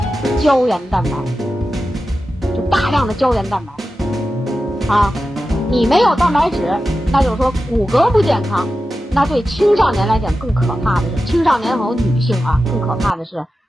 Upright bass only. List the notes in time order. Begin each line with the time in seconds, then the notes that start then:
0.00 A1
0.92 B2
1.06 C3
1.26 A#2
1.41 G#2
1.61 F#2
1.75 F2
1.95 D#2
2.09 D2
2.28 F2
2.43 F#2
2.55 F2
2.66 F#2
2.78 G#2
2.97 F#2
3.12 F2
3.31 A2
3.99 G#2
4.14 A2
4.34 C3
4.48 C#3
4.67 F2
4.82 G#2
5.02 C3
5.16 C#3
5.36 D3
5.50 D#3
5.69 F#3
5.83 G#3
6.03 F#3
6.18 F3
6.38 D#3
6.53 C#3
6.72 C3
6.87 D#3
7.06 E3
7.21 F3
7.41 D#3
7.55 C#3
7.75 C3
7.90 A#2
8.10 G#2
9.11 E3
9.26 F3
9.45 D#3
9.60 D3
9.79 F#2
9.95 A#2
10.14 C#3
10.29 D3
10.49 B2
10.63 A#2
10.83 C3
10.97 A#2
11.17 G#2
11.31 F#2
11.99 B2
12.53 A#2
13.02 B2